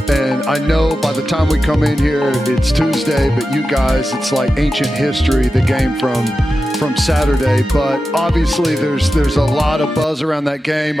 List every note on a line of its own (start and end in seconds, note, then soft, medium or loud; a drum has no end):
0.00 1.20 A#4 medium
0.00 10.04 C5 medium
0.07 0.16 A#1 loud
0.07 5.39 A#3 medium
0.07 0.13 G#4 medium
0.07 0.81 D5 loud
0.07 closed hi-hat medium
0.12 closed hi-hat medium
0.16 0.28 G#3 medium
0.16 closed hi-hat soft
0.20 4.77 F4 medium
0.31 high bongo medium
0.43 0.52 G#3 medium
0.43 closed hi-hat soft
0.55 0.60 D4 medium
0.55 closed hi-hat medium
0.67 0.80 A#1 medium
0.79 0.87 G#1 loud
0.79 0.88 G#4 medium
0.79 1.50 C5 loud
0.91 1.00 G#3 medium
0.91 closed hi-hat soft
0.91 high bongo medium
1.03 1.14 G#3 medium
1.03 snare loud
1.03 closed hi-hat medium
1.03 mid tom medium
1.15 1.24 D4 medium
1.15 closed hi-hat medium
1.27 1.38 D4 medium
1.38 1.47 F2 medium
1.38 1.44 G#4 medium
1.50 1.66 A#1 medium
1.50 1.59 G#3 medium
1.50 closed hi-hat medium
1.55 4.92 F5 medium
1.62 closed hi-hat soft
1.74 1.90 A#2 medium
1.74 1.83 G#3 medium
1.74 1.85 A#4 medium
1.74 kick loud
1.86 1.91 D4 medium
1.86 closed hi-hat medium
1.86 high bongo medium
1.98 2.06 A#1 loud
1.98 2.66 C5 loud
1.98 kick medium
1.98 closed hi-hat medium
2.10 2.19 G#4 medium
2.22 2.31 G#3 medium
2.22 high bongo soft
2.25 high bongo soft
2.28 high bongo soft
2.34 2.45 G#3 medium
2.34 mid tom medium
2.34 open hi-hat medium
2.34 high bongo soft
2.37 high bongo soft
2.40 high bongo soft
2.46 2.54 D4 medium
2.46 closed hi-hat medium
2.58 2.71 A#1 medium
2.58 2.69 D4 medium
2.58 kick loud
2.69 2.77 G#1 loud
2.69 2.75 G#4 medium
2.69 2.95 D5 loud
2.69 mid tom medium
2.81 2.90 G#3 medium
2.81 high bongo medium
2.93 3.42 A#4 loud
2.93 snare loud
2.93 closed hi-hat medium
2.93 high bongo medium
3.05 3.14 G#3 medium
3.05 closed hi-hat medium
3.11 closed hi-hat soft
3.17 3.25 A#1 medium
3.17 3.28 G#3 loud
3.17 kick loud
3.17 closed hi-hat soft
3.17 open hi-hat medium
3.17 high bongo medium
3.21 closed hi-hat soft
3.21 high bongo soft
3.25 3.37 A#2 medium
3.25 high bongo soft
3.29 3.40 G#3 loud
3.29 high bongo soft
3.33 high bongo soft
3.37 3.50 D4 medium
3.37 closed hi-hat medium
3.37 high bongo soft
3.41 3.77 F5 loud
3.53 3.62 G#3 loud
3.53 closed hi-hat soft
3.53 high bongo soft
3.65 3.73 G#3 medium
3.65 high bongo soft
3.77 3.85 A#1 medium
3.77 3.85 G#3 loud
3.77 closed hi-hat medium
3.88 3.96 G#1 loud
3.88 4.00 D#4 medium
3.88 4.62 D5 loud
3.88 closed hi-hat medium
4.00 4.06 G#4 medium
4.12 4.21 G#3 medium
4.12 high bongo soft
4.15 high bongo soft
4.17 high bongo soft
4.19 high bongo soft
4.22 closed hi-hat soft
4.22 high bongo soft
4.36 4.45 G#3 medium
4.36 closed hi-hat medium
4.48 4.61 G#1 medium
4.48 4.53 D#4 medium
4.48 7.69 D#4 medium
4.48 kick loud
4.60 4.68 D#1 loud
4.60 5.31 D#5 loud
4.72 4.81 G#4 medium
4.72 closed hi-hat soft
4.72 high bongo medium
4.84 4.93 G#3 medium
4.84 snare loud
4.84 closed hi-hat medium
4.84 mid tom medium
4.96 5.04 G3 medium
4.96 9.20 A#4 medium
4.96 closed hi-hat medium
5.07 5.16 D#4 medium
5.19 5.27 D#2 medium
5.19 5.31 D#4 medium
5.31 5.47 G#1 medium
5.31 5.37 G#4 medium
5.31 closed hi-hat medium
5.43 5.52 G#3 medium
5.43 closed hi-hat soft
5.55 5.71 G#2 medium
5.55 5.77 F5 medium
5.55 kick medium
5.58 kick medium
5.60 kick medium
5.62 kick medium
5.65 5.76 G#3 medium
5.65 kick loud
5.65 closed hi-hat medium
5.65 high bongo soft
5.70 high bongo soft
5.72 high bongo soft
5.74 high bongo soft
5.77 5.87 G#1 loud
5.77 5.84 D#4 medium
5.77 6.52 G5 loud
5.77 kick medium
5.77 closed hi-hat medium
5.77 high bongo soft
6.03 6.12 G#4 medium
6.03 high bongo medium
6.15 6.23 G#3 medium
6.15 mid tom medium
6.15 open hi-hat medium
6.27 6.35 G3 medium
6.27 closed hi-hat medium
6.39 6.52 G#1 medium
6.39 6.47 D#4 medium
6.39 kick loud
6.50 6.58 D#1 loud
6.50 6.62 D#4 medium
6.50 7.22 G#5 loud
6.50 mid tom medium
6.62 6.68 G#4 medium
6.62 closed hi-hat soft
6.66 closed hi-hat soft
6.70 snare loud
6.70 closed hi-hat soft
6.74 6.83 G#3 medium
6.74 closed hi-hat medium
6.74 high bongo medium
6.78 closed hi-hat soft
6.82 closed hi-hat soft
6.98 7.07 G#3 medium
6.98 kick loud
6.98 closed hi-hat soft
6.98 open hi-hat soft
6.98 high bongo medium
7.04 open hi-hat soft
7.10 7.18 D#2 medium
7.10 7.15 D#4 medium
7.10 open hi-hat soft
7.16 open hi-hat soft
7.22 7.38 G#1 loud
7.22 closed hi-hat medium
7.34 7.43 G#4 medium
7.34 closed hi-hat soft
7.34 high bongo soft
7.37 closed hi-hat soft
7.40 closed hi-hat soft
7.43 7.62 G#2 medium
7.43 7.55 G#3 medium
7.43 7.71 A#5 loud
7.43 closed hi-hat soft
7.58 7.66 G3 medium
7.58 closed hi-hat medium
7.69 7.77 A#1 loud
7.69 10.04 A#3 medium
7.69 7.78 D4 medium
7.69 8.42 A#4 loud
7.69 closed hi-hat medium
7.81 7.93 D4 medium
7.93 10.04 F4 medium
7.93 7.99 G#4 medium
7.93 high bongo medium
8.05 8.14 G#3 medium
8.05 closed hi-hat soft
8.17 closed hi-hat medium
8.29 8.42 A#1 medium
8.29 8.38 G#3 medium
8.29 kick loud
8.41 8.49 G#1 loud
8.41 8.46 D4 medium
8.41 9.38 C5 loud
8.48 10.04 D5 medium
8.53 closed hi-hat soft
8.53 high bongo medium
8.65 8.73 G#4 medium
8.65 snare loud
8.65 closed hi-hat medium
8.65 mid tom medium
8.77 8.85 G#3 medium
8.77 closed hi-hat medium
8.88 8.97 G3 medium
9.00 9.08 F2 medium
9.00 9.09 D4 medium
9.12 9.28 A#1 loud
9.12 9.24 D4 medium
9.12 closed hi-hat medium
9.24 9.30 G#4 medium
9.24 closed hi-hat soft
9.36 9.52 A#2 medium
9.36 9.45 G#3 medium
9.36 10.04 D5 loud
9.36 kick loud
9.48 closed hi-hat medium
9.48 high bongo medium
9.52 high bongo soft
9.56 9.68 A#1 loud
9.56 9.69 G#3 medium
9.56 kick medium
9.56 closed hi-hat medium
9.56 high bongo soft
9.60 high bongo soft
9.64 high bongo soft
9.68 9.77 D4 medium
9.68 high bongo soft
9.84 high bongo medium
9.96 10.04 G#4 medium
9.96 mid tom medium
9.96 open hi-hat soft
10.00 mid tom medium